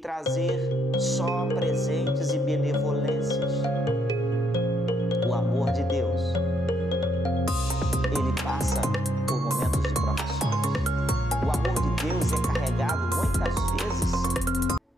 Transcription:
0.26 C3 C4 D#4 G4 C5
0.49 A#4
0.71 C3
0.94 G3 C5
1.28 G#4
1.39 G3
1.50 A#4
1.61 C3 C5
1.84 C5
2.06 C#3 C#4 F4 G#4 C#5
2.29 C5
2.51 C#3
2.74 G#3 C#5
3.08 A#4
3.19 G#3
3.30 C5
3.42 C#3 C#5
3.64 C#5 F5
3.87 A#2 F3 A#4
4.10 G#4
4.31 A#2
4.54 F3 C5
4.88 A#4
5.00 F3
5.11 C5
5.22 A#2 C#5
5.45 A#3
5.67 F2 C3 G#4 F5
5.90 C5
6.12 F2
6.35 F3 C#5
6.69 A#4
6.80 F3
6.91 C5
7.03 F2 C#5
7.25 C4 F5
7.48 C2 C3 G3 D#4 C5 C6 D#6, closed hi-hat, crash
7.70 A#5, closed hi-hat
7.82 C2
7.93 C2 C3, closed hi-hat
8.04 cross-stick
8.15 D#2 G3 C6, closed hi-hat
8.38 clap, closed hi-hat
8.49 G#5
8.61 C2 G3, closed hi-hat
8.68 A#5, closed hi-hat
8.76 closed hi-hat
8.83 G2 C3 C6, closed hi-hat
8.94 cross-stick
9.06 C5, closed hi-hat
9.28 C#3 G#3 F4 C#5 C#6, closed hi-hat
9.51 C6, open hi-hat
9.62 C#2
9.73 C#2 C#3, closed hi-hat
9.85 cross-stick
9.96 C#2 G#3 C6 C#6, closed hi-hat
10.18 A#5, clap, closed hi-hat
10.30 A#5
10.41 G#2 G#3 G#5, closed hi-hat
10.52 C6
10.64 C#3 C#6, closed hi-hat
10.75 C#2, cross-stick
10.86 C#5 F6, closed hi-hat
11.08 A#1 A#2 A#3 G#4 A#5 C#6, closed hi-hat
11.31 G#5, closed hi-hat
11.43 A#1
11.53 A#1 A#2, closed hi-hat
11.65 cross-stick
11.76 A#1 F3 C6, closed hi-hat
11.99 clap, closed hi-hat
12.10 A#5
12.21 C#2 F3, closed hi-hat
12.29 C6, closed hi-hat
12.37 closed hi-hat
12.44 A#1 A#2 C#6, closed hi-hat
12.55 cross-stick
12.67 A#3, closed hi-hat
12.78 A#2
12.88 F2 F3 C4 C6 F6, closed hi-hat
13.12 C6, open hi-hat
13.23 F1
13.34 F1 F2, closed hi-hat
13.46 cross-stick
13.56 F1 F3 A#5 C#6, closed hi-hat
13.68 closed hi-hat
13.79 C6, clap, closed hi-hat
13.90 G1 A#5
14.02 F1 F3, closed hi-hat
14.13 C6
14.24 F2 C#6, closed hi-hat
14.30 closed hi-hat
14.36 F1, cross-stick, closed hi-hat
14.42 closed hi-hat
14.46 C4 F6, closed hi-hat
14.55 closed hi-hat
14.62 closed hi-hat
14.69 C2 C3 G3 D#4 C6 D#6, closed hi-hat

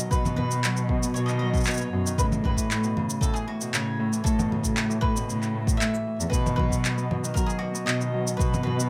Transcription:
Already playing: D#3 F#3 B3 D#5
0.11 B2 B4, kick, shaker
0.25 B3, low conga, shaker
0.36 B2 B4, low conga
0.51 D#3, shaker
0.64 F#3, clap, shaker
0.77 shaker
0.89 B2, kick
1.03 B3, shaker
1.14 B2 C#5, shaker
1.26 D#3 D#5, clap, shaker
1.39 F#3 D#5
1.54 kick, shaker
1.57 shaker
1.60 shaker
1.64 C#5, clap, shaker
1.67 B2, shaker
1.70 shaker
1.74 shaker
1.77 B3, shaker
1.81 shaker
1.92 F#2 B2
2.06 D#3, shaker
2.18 A2 C#3 B4, kick, shaker
2.32 low conga, shaker
2.44 A2 B4, kick, low conga
2.57 E3, kick, shaker
2.71 A2, clap, shaker
2.84 B2, shaker
2.97 C#3, low conga
3.10 shaker
3.21 A2 A4, kick, shaker
3.34 E3 G#4, shaker
3.48 A2 F#4
3.61 B2, shaker
3.73 A2 C#3 C#5, clap, shaker
3.99 A2
4.12 E3, shaker
4.24 A2 A4, kick, shaker
4.38 B2, low conga, shaker
4.51 C#3, low conga
4.64 kick, shaker
4.76 A2, clap, shaker
4.89 E3, shaker
5.01 A2 B4, kick
5.15 B2, shaker
5.28 A2 C#3, shaker
5.43 clap, shaker
5.54 A2
5.67 B2, kick, shaker
5.77 A2 E5
5.81 clap, shaker
5.94 E3, shaker
6.07 A2
6.20 E2, shaker
6.30 B2 B4, kick, shaker
6.45 D#3, low conga, shaker
6.56 F#3 B4, kick, low conga
6.71 kick, shaker
6.85 B2, clap, shaker
6.98 B3, shaker
7.11 B2, low conga
7.24 D#3, shaker
7.34 F#3 A#4, kick, shaker
7.46 G#4, shaker
7.59 B2 F#4
7.75 B3, shaker
7.86 B2 D#5, clap, shaker
8.01 D#3, shaker
8.14 F#3
8.27 shaker
8.37 B2 B4, kick, shaker
8.52 B3, low conga, shaker
8.63 B2 B4, low conga
8.78 D#3, shaker

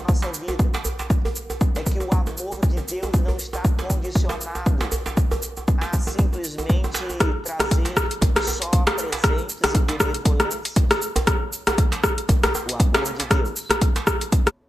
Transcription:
0.08 kick, cabasa
0.22 djembe slap, djembe tone, cabasa
0.34 cabasa
0.48 djembe tone, cabasa
0.59 kick, cabasa
0.74 djembe slap, djembe tone, cabasa
0.85 djembe bass, cabasa
0.99 djembe slap, djembe tone, cabasa
1.10 kick, cabasa
1.25 djembe tone, djembe bass
1.36 cabasa
1.50 djembe tone, cabasa
1.61 kick, cabasa
1.75 djembe slap, djembe tone, cabasa
1.86 kick, cabasa
2.00 djembe tone, cabasa
2.12 kick, cabasa
2.26 djembe tone, cabasa
2.37 cabasa
2.52 djembe tone, cabasa
2.63 kick, cabasa
2.77 djembe tone, cabasa
2.88 cabasa
3.03 djembe tone, cabasa
3.14 kick, cabasa
3.28 djembe tone, djembe bass
3.39 cabasa
3.53 djembe tone, cabasa
3.65 kick, cabasa
3.79 djembe slap, djembe tone, cabasa
3.90 kick, cabasa
4.04 djembe tone, cabasa
4.15 kick, cabasa
4.29 djembe slap, djembe tone, cabasa
4.41 cabasa
4.55 djembe tone, cabasa
4.66 kick, cabasa
4.81 djembe slap, djembe tone, cabasa
4.92 djembe bass, cabasa
5.06 djembe slap, djembe tone, cabasa
5.17 kick, cabasa
5.31 djembe tone, djembe bass, cabasa
5.42 cabasa
5.57 djembe tone, cabasa
5.68 kick, cabasa
5.81 djembe slap, djembe tone, cabasa
5.93 kick, cabasa
6.07 djembe tone, cabasa
6.19 kick, cabasa
6.33 djembe tone, cabasa
6.44 cabasa
6.58 djembe tone, cabasa
6.69 kick, cabasa
6.84 djembe tone, cabasa
6.94 djembe slap, cabasa
7.09 djembe tone, cabasa
7.20 kick, cross-stick, closed hi-hat, cabasa
7.46 cabasa
7.59 cross-stick, closed hi-hat, djembe tone, cabasa
7.71 kick, closed hi-hat, cabasa
7.85 closed hi-hat, djembe slap, cabasa
7.97 kick, cross-stick, cabasa
8.11 closed hi-hat, cabasa
8.21 kick, closed hi-hat, djembe bass, cabasa
8.36 cross-stick, closed hi-hat, djembe slap, djembe bass, cabasa
8.47 djembe tone, cabasa
8.62 closed hi-hat, cabasa
8.73 kick, closed hi-hat, cabasa
8.87 cross-stick, closed hi-hat, djembe slap, cabasa
8.98 cabasa
9.12 closed hi-hat, djembe slap, cabasa
9.24 kick, cross-stick, closed hi-hat, cabasa
9.38 cabasa
9.49 cabasa
9.64 cross-stick, closed hi-hat, djembe tone, cabasa
9.75 kick, closed hi-hat, cabasa
9.88 closed hi-hat, djembe slap, cabasa
10.00 kick, cross-stick, cabasa
10.14 closed hi-hat, cabasa
10.25 kick, closed hi-hat, cabasa
10.40 cross-stick, closed hi-hat, djembe tone, cabasa
10.51 cabasa
10.65 closed hi-hat, cabasa
10.76 kick, closed hi-hat, cabasa
10.91 cross-stick, closed hi-hat, cabasa
11.02 cabasa
11.16 closed hi-hat, djembe tone, djembe bass, cabasa
11.27 kick, cross-stick, closed hi-hat, cabasa
11.53 cabasa
11.67 cross-stick, closed hi-hat, djembe tone, cabasa
11.78 kick, closed hi-hat, cabasa
11.92 closed hi-hat, djembe slap, cabasa
12.03 kick, cross-stick, cabasa
12.18 closed hi-hat, cabasa
12.29 kick, closed hi-hat, djembe bass, cabasa
12.43 cross-stick, closed hi-hat, djembe slap, djembe bass, cabasa
12.54 djembe tone, cabasa
12.69 closed hi-hat, cabasa
12.80 kick, closed hi-hat, cabasa
12.94 cross-stick, closed hi-hat, djembe slap, cabasa
13.05 cabasa
13.20 closed hi-hat, djembe slap, cabasa
13.31 kick, cross-stick, closed hi-hat, cabasa
13.45 cabasa
13.56 cabasa
13.70 cross-stick, closed hi-hat, djembe tone, cabasa
13.81 kick, closed hi-hat, cabasa
13.96 closed hi-hat, djembe slap, cabasa
14.07 kick, cross-stick, cabasa
14.21 closed hi-hat, cabasa
14.32 kick, closed hi-hat, cabasa
14.46 cross-stick, closed hi-hat, djembe tone, cabasa

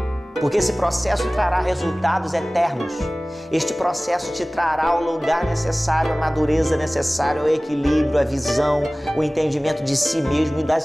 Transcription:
Already playing: C2 F4 G4 A4 C5 F5
0.00 A4
0.36 D#4 F4 G4 A4 B4
0.58 B1 D#4 F#4 A4 B4
1.19 D#4 F#4 A4 B4 D#5
1.55 D#4 F#4 A4
1.78 F#2 D#4 F#4 A4 B4 C#5
2.39 D#4 F#4 A4 B4
2.76 F#4 A4 B4
2.80 D4
2.99 E2 D4 E4 A4 B4
3.60 D4 E4 A4 B4
3.98 D4 E4 A4
4.22 B1 D4 E4 A4 B4
4.82 D4 E4 A4 B4
5.19 D4 E4 G4 A4
5.24 E5
5.41 A1 E4 G4 A4 C5
6.02 E4 G4 A4 C5 E5
6.39 E4 G4 A4
6.62 E2 E4 G4 A4 C5
7.22 E4 G4 A4 C5
7.59 E4 G4 A4
7.83 D2 D4 G4 A4 D5
8.44 D4 G4 A4 D5 E5
8.81 D4 A4 D5 F5
9.03 A1 D4 G4 A4 D5
9.07 D5 G5
9.65 D4 G4 A4 D5
10.01 D4 A4 D5
10.05 E4 C5
10.24 E2 C4 E4 A4 C5

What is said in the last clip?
porque esse processo trará resultados eternos. Este processo te trará o lugar necessário, a madureza necessária, o equilíbrio, a visão, o entendimento de si mesmo e das